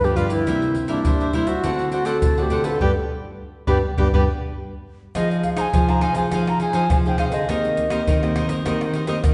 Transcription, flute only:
0.04 G4
0.16 F4
0.30 E4
0.89 D4
1.34 E4
1.47 F#4
1.92 F#4
2.06 A4
2.38 A4
2.43 G4
2.64 A4
2.81 G4
3.68 G4
3.99 G4
4.14 G4
5.16 D#5
5.31 D#5
5.44 F5
5.57 G#5 A#5
5.90 A#5
6.03 G#5
6.17 G#5
6.49 A#5
6.62 G#5
6.92 G#5
7.08 G5
7.19 F5
7.33 D#5

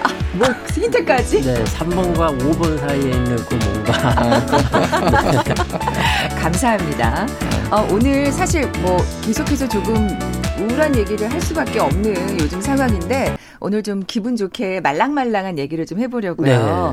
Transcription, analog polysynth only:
0.09 F#3 C#4 D4 F#4 A4
1.07 F#3 C#4 D4 F#4 A4
1.18 B3 D4 E4 A4 B4
1.55 B3 D4 E4 A4 B4
1.80 B3 D4 E4 A4 B4
2.40 B3 D4 E4 A4 B4
2.77 B3 D4 E4 A4 B4
3.13 C#4 E4 G#4 A4 C#5
3.50 C#4 E4 G#4 A4 C#5
3.75 C#4 E4 G#4 A4 C#5
4.35 C#4 E4 G#4 A4 C#5
4.72 C#4 E4 G#4 A4 C#5
5.08 C#4 E4 F#4 A4 C#5
5.45 C#4 E4 F#4 A4 C#5
5.70 C#4 E4 F#4 A4 E5
6.30 C#4 E4 F#4 A4 C#5
6.67 C#4 E4 F#4 A4 C#5
6.79 D4 E4 F#4 A4 D5
7.41 D4 E4 F#4 A4 C#5
7.65 D4 E4 F#4 A4 E5
8.25 D4 E4 F#4 A4 E5
8.63 D4 E4 F#4 A4 D5
8.98 D4 E4 A4 B4 D5
9.36 D4 E4 A4 B4 E5
9.60 D4 E4 A4 B4 D5
10.20 D4 E4 A4 B4 D5
10.57 D4 E4 A4 B4 D5
10.93 C#4 E4 G#4 A4 C#5
11.30 C#4 E4 G#4 A4 C#5
11.55 C#4 E4 G#4 A4 C#5
12.15 C#4 E4 G#4 A4 B4
12.53 C#4 E4 G#4 A4 C#5
12.89 C#4 E4 F#4 A4 C#5
13.26 C#4 E4 F#4 A4 C#5

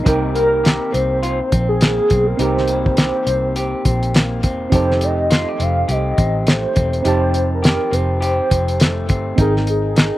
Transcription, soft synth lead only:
0.06 A#4
0.35 A#4
0.93 C5
1.69 G#4
2.27 A#4
2.38 C5
2.86 C5
4.74 C5
5.04 D#5
5.62 F5
5.91 D#5
6.49 C5
7.08 C5
7.54 A#4
7.94 C5
8.23 C5
9.40 G#4
9.69 G#4

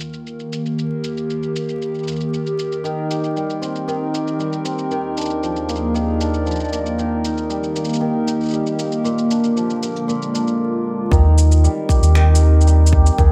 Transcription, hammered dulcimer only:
Already playing: A#3
2.84 D#3
3.10 G4
3.36 G3
3.62 C4
3.88 D#3
4.14 G4
4.39 G3
4.65 C4
4.91 D#3
5.17 D4
5.43 F3
5.69 A#3
5.94 D#3
6.20 D4
6.45 F3
6.72 A#3
6.98 D#3
7.24 D#4
7.49 G3
7.75 A#3
8.01 D#3
8.27 D#4
8.53 G3
8.79 A#3
9.04 A#2
9.30 D4
9.56 F3
9.82 A#3
10.08 A#2
10.34 D4
11.11 D#3 A#4
11.64 G3
11.90 G4
12.16 D#3
12.41 A#4
12.67 G3
12.93 G4
13.18 D#3 G#4

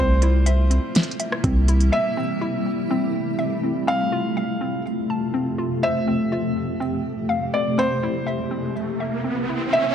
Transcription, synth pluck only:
Already playing: C4
0.23 E4
0.46 E5
0.70 C4
1.20 E5
1.44 C4
1.69 E4
1.92 E5
2.17 C4
2.41 E4
2.91 C4
3.39 E5
3.63 C4
3.87 C4
4.12 F4
4.37 F5
4.61 C4
5.10 A5
5.34 C4
5.58 F4
5.84 C5
6.08 C4
6.32 F4
6.80 C4
7.29 F5
7.54 C4
7.78 C4
8.03 E4
8.27 E5
8.51 C4
9.00 E5
9.24 C4
9.49 E4
9.73 E5

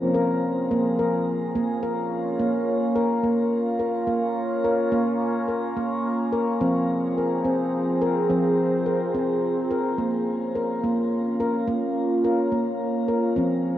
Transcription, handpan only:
Already playing: F3 C4
0.14 A#4
0.71 A#3
0.99 A#4
1.55 A#3
1.83 A#4
2.39 A#3
2.96 A#4
3.24 A#3
3.79 A#4
4.07 A#3
4.64 A#4
4.92 A#3
5.48 A#4
5.77 A#3
6.33 A#4
6.61 F3 C4
7.18 A#4
7.45 C4
8.02 A#4
8.30 F3 C4
8.86 A#4
9.15 C4
9.71 A#4
9.98 A#3
10.55 A#4
10.84 A#3
11.40 A#4
11.67 A#3
12.24 A#4
12.52 A#3
13.08 A#4
13.36 F3 C4

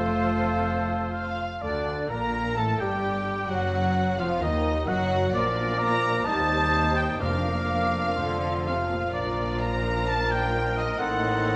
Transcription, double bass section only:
Already playing: F1
1.62 D2
2.10 A#1
2.57 A1
2.80 G1
3.50 F#1
4.18 F1
4.40 D#2
4.88 F#1
5.34 A#1
6.26 D#2
7.22 F1
9.14 A#1
11.01 A1

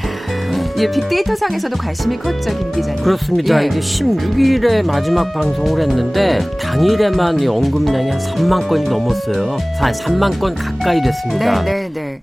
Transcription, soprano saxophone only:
0.29 B4
0.55 C#5
0.79 D5
2.25 B4
2.50 C#5
2.72 D5
4.93 D#5
5.44 C#5
6.15 B4
6.41 C#5
6.63 D#5
7.88 E5
8.37 D5
9.10 C#5
9.35 D5
9.58 E5
10.80 F#5
11.30 E5

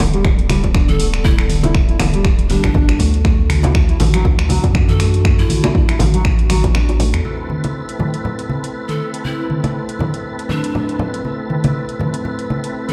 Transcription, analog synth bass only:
0.00 D1
2.00 D1
2.64 G1
3.00 D2
4.00 A1
4.25 D2
4.64 F#2
6.00 A1
7.14 E2

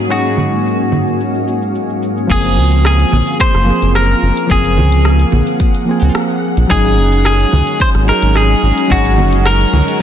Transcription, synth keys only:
Already playing: F#3 C#4 D#4 G#4
0.07 F#3 C#4 D#4
0.13 G#4
2.27 F3 A#3
2.31 C4 G#4
3.64 F3 A#3 C4
3.70 G#4
4.47 F3 A#3 C4
4.53 G#4
5.85 F3 A#3 C4
5.91 G#4
6.67 F#3 C#4 D#4
6.73 G#4
8.04 F#3 C#4 D#4
8.10 G#4
8.87 F#3 C#4 D#4
8.93 G#4

